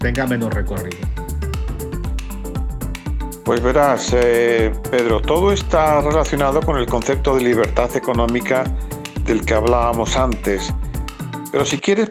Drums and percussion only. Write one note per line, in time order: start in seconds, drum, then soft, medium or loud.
0.01 kick loud
0.01 high conga medium
0.01 cabasa medium
0.15 finger snap medium
0.15 muted conga soft
0.15 cabasa soft
0.27 cabasa medium
0.41 cabasa soft
0.52 kick loud
0.52 muted conga soft
0.52 cabasa medium
0.67 cabasa soft
0.77 low conga loud
0.77 cabasa medium
0.91 finger snap medium
0.91 cabasa soft
1.03 kick loud
1.03 mid tom medium
1.03 muted conga soft
1.03 cabasa medium
1.16 high conga medium
1.16 cabasa soft
1.29 cabasa medium
1.42 mid tom medium
1.42 muted conga soft
1.42 cabasa soft
1.54 finger snap medium
1.54 kick loud
1.54 cabasa medium
1.68 low conga loud
1.68 cabasa soft
1.79 mid tom medium
1.79 muted conga soft
1.79 cabasa medium
1.92 high conga loud
1.92 cabasa soft
2.03 kick loud
2.03 high conga medium
2.03 cabasa soft
2.18 finger snap medium
2.18 muted conga soft
2.18 cabasa soft
2.31 cabasa medium
2.45 cabasa soft
2.55 kick loud
2.55 muted conga soft
2.55 cabasa medium
2.70 mid tom medium
2.70 cabasa soft
2.81 low conga medium
2.81 cabasa medium
2.95 finger snap medium
2.95 cabasa soft
3.06 kick loud
3.06 mid tom medium
3.06 muted conga soft
3.06 high conga medium
3.06 cabasa medium
3.21 cabasa soft
3.32 cabasa loud
3.45 muted conga soft
3.45 low conga loud
3.45 cabasa soft
3.57 finger snap medium
3.57 kick loud
3.57 high conga medium
3.57 cabasa medium
3.72 cabasa soft
3.83 muted conga soft
3.83 cabasa medium
3.97 cabasa soft
4.08 kick loud
4.08 high conga medium
4.08 cabasa soft
4.22 finger snap medium
4.22 muted conga soft
4.22 cabasa soft
4.34 cabasa medium
4.48 cabasa soft
4.59 kick loud
4.59 muted conga soft
4.59 cabasa medium
4.74 cabasa soft
4.85 low conga medium
4.85 cabasa medium
4.99 finger snap medium
4.99 cabasa soft
5.10 kick loud
5.10 mid tom medium
5.10 muted conga medium
5.10 cabasa medium
5.24 high conga medium
5.24 cabasa soft
5.36 cabasa medium
5.49 mid tom medium
5.49 muted conga soft
5.49 cabasa soft
5.60 finger snap medium
5.60 kick loud
5.60 cabasa medium
5.75 low conga medium
5.75 cabasa soft
5.86 mid tom medium
5.86 muted conga soft
5.86 cabasa medium
6.00 high conga medium
6.00 cabasa soft
6.11 kick loud
6.11 high conga medium
6.11 cabasa soft
6.25 finger snap medium
6.25 muted conga soft
6.25 cabasa soft
6.37 cabasa medium
6.51 cabasa soft
6.62 kick loud
6.62 muted conga soft
6.62 cabasa soft
6.76 mid tom medium
6.76 cabasa soft
6.88 low conga loud
6.88 cabasa medium
7.02 finger snap medium
7.02 cabasa soft
7.13 kick loud
7.13 mid tom medium
7.13 muted conga soft
7.13 high conga medium
7.13 cabasa soft
7.28 cabasa soft
7.39 cabasa medium
7.53 muted conga soft
7.53 low conga medium
7.53 cabasa soft
7.64 finger snap medium
7.64 kick loud
7.64 high conga medium
7.64 cabasa soft
7.79 cabasa soft
7.89 muted conga soft
7.89 cabasa medium
8.04 cabasa soft
8.14 kick loud
8.14 high conga medium
8.14 cabasa soft
8.29 finger snap medium
8.29 muted conga medium
8.29 cabasa soft
8.41 cabasa medium
8.55 cabasa soft
8.65 kick loud
8.65 muted conga soft
8.65 cabasa medium
8.81 cabasa soft
8.91 low conga medium
8.91 cabasa medium
9.05 finger snap medium
9.05 cabasa soft
9.16 kick loud
9.16 mid tom medium
9.16 muted conga soft
9.16 cabasa soft
9.30 high conga medium
9.30 cabasa soft
9.42 cabasa medium
9.56 mid tom medium
9.56 muted conga soft
9.56 cabasa soft
9.67 finger snap medium
9.67 kick loud
9.67 cabasa soft
9.82 low conga medium
9.82 cabasa soft
9.93 mid tom medium
9.93 muted conga medium
9.93 cabasa medium
10.07 high conga medium
10.07 cabasa soft
10.18 kick loud
10.18 high conga medium
10.18 low conga medium
10.18 cabasa soft
10.32 finger snap medium
10.32 muted conga medium
10.32 cabasa soft
10.44 cabasa medium
10.58 cabasa soft
10.69 kick loud
10.69 muted conga soft
10.69 cabasa medium
10.83 mid tom medium
10.83 cabasa soft
10.94 kick medium
10.94 low conga loud
10.94 cabasa medium
11.08 finger snap medium
11.08 cabasa soft
11.19 mid tom medium
11.19 muted conga medium
11.19 high conga medium
11.19 cabasa soft
11.34 cabasa soft
11.46 cabasa medium
11.59 muted conga soft
11.59 low conga loud
11.59 cabasa soft
11.70 finger snap medium
11.70 high conga medium
11.70 cabasa soft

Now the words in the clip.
tenga menos recorrido. Pues verás, eh, Pedro, todo está relacionado con el concepto de libertad económica del que hablábamos antes Pero si quieres